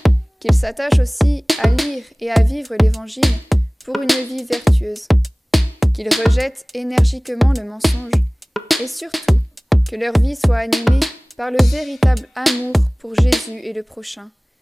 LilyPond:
\new DrumStaff \with { instrumentName = "Drums" } \drummode { \time 4/4 \tempo 4 = 104 bd8. bd16 r8 bd8 bd8 sn16 <bd ss>16 sn4 | <hh bd>8 hh16 bd16 hh8 <hh bd sn>8 <hh bd>8 hh16 ss16 <hh sn>8 hh16 sn16 | <hh bd>8 hh16 bd16 hh8 <hh bd sn>8 <hh bd>8 <hh sn>16 <bd ss>16 hh8 hh8 | <hh bd>8 hh16 bd16 hh8 <hh bd sn>8 <hh bd>8 hh16 ss16 <hh sn>8 hh16 sn16 |
<hh bd>8 hh16 bd16 hh8 <hh bd>8 <hh bd>8 <hh sn>16 <bd ss>16 <hh sn>8 hh8 | <cymc hh bd>8. bd16 hh8 sn8 <hh bd>8. bd16 <hh sn>4 | }